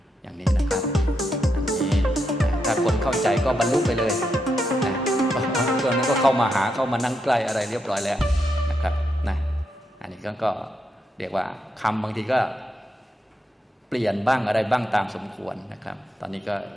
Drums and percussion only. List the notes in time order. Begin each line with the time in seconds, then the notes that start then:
0.47 kick, tambourine
0.59 closed hi-hat
0.71 open hi-hat, tambourine
0.95 kick, snare, tambourine
1.19 open hi-hat, tambourine
1.32 closed hi-hat
1.43 kick, tambourine
1.68 open hi-hat, tambourine
1.92 kick, snare, tambourine
2.16 open hi-hat, tambourine
2.29 closed hi-hat
2.40 kick, tambourine
2.64 open hi-hat, tambourine
2.89 kick, snare, tambourine
3.13 snare, open hi-hat
3.37 kick, tambourine
3.61 open hi-hat, tambourine
3.74 closed hi-hat, open hi-hat
3.85 kick, snare, tambourine
3.98 snare
4.09 open hi-hat, tambourine
4.34 kick, tambourine
4.46 closed hi-hat
4.58 open hi-hat, tambourine
4.82 kick, snare, tambourine
5.06 open hi-hat, tambourine
5.19 closed hi-hat
5.30 kick, tambourine
5.55 open hi-hat, tambourine
5.79 kick, snare, tambourine
6.03 open hi-hat, tambourine
6.16 closed hi-hat
6.27 kick
6.51 kick, open hi-hat
6.76 kick
7.00 kick, open hi-hat
7.24 kick
7.37 kick
7.48 kick, open hi-hat
7.61 kick, open hi-hat
7.72 kick
7.85 kick
7.97 kick, open hi-hat
8.09 kick
8.21 kick, crash